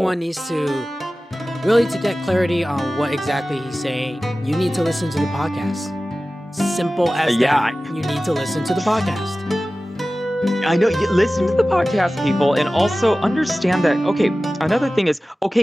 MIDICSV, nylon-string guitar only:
0, 0, Header, 1, 2, 480
1, 0, Start_track
1, 0, Tempo, 963082
1, 650, Time_signature, 2, 2, 24, 8
1, 1618, Tempo, 949367
1, 4018, Tempo, 977199
1, 4978, Tempo, 933126
1, 6418, Tempo, 956938
1, 7544, End_track
2, 0, Start_track
2, 0, Title_t, "Nylon-string guitar"
2, 0, Program_c, 0, 24
2, 651, Note_on_c, 0, 48, 55
2, 892, Note_on_c, 0, 60, 39
2, 894, Note_on_c, 0, 62, 36
2, 897, Note_on_c, 0, 64, 43
2, 1122, Note_off_c, 0, 48, 0
2, 1137, Note_on_c, 0, 43, 52
2, 1279, Note_off_c, 0, 60, 0
2, 1280, Note_off_c, 0, 62, 0
2, 1282, Note_off_c, 0, 64, 0
2, 1375, Note_on_c, 0, 60, 42
2, 1378, Note_on_c, 0, 62, 37
2, 1380, Note_on_c, 0, 64, 51
2, 1569, Note_off_c, 0, 60, 0
2, 1570, Note_off_c, 0, 62, 0
2, 1571, Note_off_c, 0, 64, 0
2, 1604, Note_off_c, 0, 43, 0
2, 1621, Note_on_c, 0, 50, 53
2, 1860, Note_on_c, 0, 48, 38
2, 1864, Note_on_c, 0, 62, 39
2, 1865, Note_on_c, 0, 66, 49
2, 2086, Note_off_c, 0, 50, 0
2, 2105, Note_on_c, 0, 45, 59
2, 2242, Note_off_c, 0, 48, 0
2, 2243, Note_off_c, 0, 62, 0
2, 2244, Note_off_c, 0, 66, 0
2, 2338, Note_on_c, 0, 60, 44
2, 2343, Note_on_c, 0, 62, 42
2, 2345, Note_on_c, 0, 66, 50
2, 2529, Note_off_c, 0, 60, 0
2, 2532, Note_off_c, 0, 62, 0
2, 2533, Note_off_c, 0, 66, 0
2, 2565, Note_off_c, 0, 45, 0
2, 2577, Note_on_c, 0, 43, 58
2, 2819, Note_on_c, 0, 55, 39
2, 2822, Note_on_c, 0, 59, 38
2, 2824, Note_on_c, 0, 62, 47
2, 3042, Note_off_c, 0, 43, 0
2, 3064, Note_on_c, 0, 50, 55
2, 3201, Note_off_c, 0, 55, 0
2, 3203, Note_off_c, 0, 59, 0
2, 3203, Note_off_c, 0, 62, 0
2, 3299, Note_on_c, 0, 55, 47
2, 3301, Note_on_c, 0, 59, 43
2, 3303, Note_on_c, 0, 62, 49
2, 3489, Note_off_c, 0, 55, 0
2, 3490, Note_off_c, 0, 59, 0
2, 3492, Note_off_c, 0, 62, 0
2, 3524, Note_off_c, 0, 50, 0
2, 3538, Note_on_c, 0, 50, 56
2, 3776, Note_on_c, 0, 60, 43
2, 3779, Note_on_c, 0, 62, 37
2, 3780, Note_on_c, 0, 66, 45
2, 4007, Note_off_c, 0, 50, 0
2, 4019, Note_on_c, 0, 45, 48
2, 4164, Note_off_c, 0, 60, 0
2, 4165, Note_off_c, 0, 62, 0
2, 4166, Note_off_c, 0, 66, 0
2, 4257, Note_on_c, 0, 60, 41
2, 4259, Note_on_c, 0, 62, 39
2, 4262, Note_on_c, 0, 66, 49
2, 4450, Note_off_c, 0, 60, 0
2, 4451, Note_off_c, 0, 62, 0
2, 4453, Note_off_c, 0, 66, 0
2, 4484, Note_off_c, 0, 45, 0
2, 4498, Note_on_c, 0, 43, 48
2, 4737, Note_on_c, 0, 55, 40
2, 4739, Note_on_c, 0, 59, 37
2, 4741, Note_on_c, 0, 62, 40
2, 4964, Note_off_c, 0, 43, 0
2, 4980, Note_on_c, 0, 50, 53
2, 5126, Note_off_c, 0, 55, 0
2, 5126, Note_off_c, 0, 59, 0
2, 5129, Note_off_c, 0, 62, 0
2, 5220, Note_on_c, 0, 55, 42
2, 5224, Note_on_c, 0, 59, 40
2, 5227, Note_on_c, 0, 62, 46
2, 5417, Note_off_c, 0, 55, 0
2, 5418, Note_off_c, 0, 59, 0
2, 5420, Note_off_c, 0, 62, 0
2, 5454, Note_off_c, 0, 50, 0
2, 5464, Note_on_c, 0, 41, 57
2, 5703, Note_on_c, 0, 53, 40
2, 5706, Note_on_c, 0, 55, 37
2, 5707, Note_on_c, 0, 60, 46
2, 5927, Note_off_c, 0, 41, 0
2, 5942, Note_on_c, 0, 48, 62
2, 6084, Note_off_c, 0, 53, 0
2, 6085, Note_off_c, 0, 55, 0
2, 6086, Note_off_c, 0, 60, 0
2, 6175, Note_on_c, 0, 53, 46
2, 6179, Note_on_c, 0, 55, 46
2, 6180, Note_on_c, 0, 60, 47
2, 6369, Note_off_c, 0, 53, 0
2, 6369, Note_off_c, 0, 55, 0
2, 6371, Note_off_c, 0, 60, 0
2, 6404, Note_off_c, 0, 48, 0
2, 6420, Note_on_c, 0, 43, 59
2, 6654, Note_on_c, 0, 53, 48
2, 6658, Note_on_c, 0, 55, 37
2, 6660, Note_on_c, 0, 59, 46
2, 6880, Note_off_c, 0, 43, 0
2, 6897, Note_on_c, 0, 50, 61
2, 7040, Note_off_c, 0, 53, 0
2, 7040, Note_off_c, 0, 55, 0
2, 7043, Note_off_c, 0, 59, 0
2, 7135, Note_on_c, 0, 53, 49
2, 7137, Note_on_c, 0, 55, 46
2, 7139, Note_on_c, 0, 59, 54
2, 7328, Note_off_c, 0, 53, 0
2, 7330, Note_off_c, 0, 55, 0
2, 7331, Note_off_c, 0, 59, 0
2, 7364, Note_off_c, 0, 50, 0
2, 7378, Note_on_c, 0, 48, 53
2, 7544, Note_off_c, 0, 48, 0
2, 7544, End_track
0, 0, End_of_file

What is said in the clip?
Everyone needs to really to get clarity on what exactly he's saying. You need to listen to the podcast. Simple as yeah, that. You need to listen to the podcast. I know. You listen to the podcast, people, and also understand that. Okay, another thing is okay.